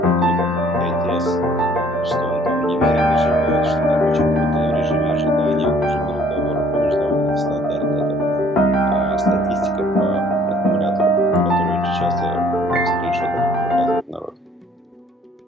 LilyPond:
<<
  \new Staff \with { instrumentName = "Upright piano" } { \time 4/4 \key f \mixolydian \tempo 4 = 86 << { r16 a''8 r2. r16 | r16 g''8 r2. r16 | r16 g''8 r2. r16 | r16 g''8 r2. r16 |
r16 a''8 r4 r16 <c''' a''' c''''>2 | } \\ { c''8 c''16 d''16 c''16 d''16 c''16 a'16 c''16 a''16 c''16 d''16 c''16 d''16 c''16 a'16 | d''8 d''16 ees''16 d''16 ees''16 d''16 g'16 d''16 g''16 d''16 ees''16 d''16 ees''16 d''16 g'16 | d''8 d''16 ees''16 d''16 ees''16 d''16 g'16 d''16 g''16 d''16 ees''16 d''16 ees''16 d''16 g'16 | ees''8 ees''16 f''16 ees''16 f''16 ees''16 g'16 ees''16 g''16 ees''16 f''16 ees''16 f''16 ees''16 g'16 |
f''8 f''16 g''16 f''16 g''16 f''16 a'16 f''16 a''16 f''16 g''16 f''16 g''16 f''16 a'16 | } >> }
  \new Staff \with { instrumentName = "Upright piano" } { \clef bass \time 4/4 \key f \mixolydian f,4 c8 c'8 c4 c8 c'8 | ees,4 ees8 d'8 ees,4 ees8 d'8 | d,4 d8 d'8 d4 d8 d'8 | c,4 g,8 ees'8 g,4 g,8 ees'8 |
f,4 c8 c'8 c4 c8 c'8 | }
>>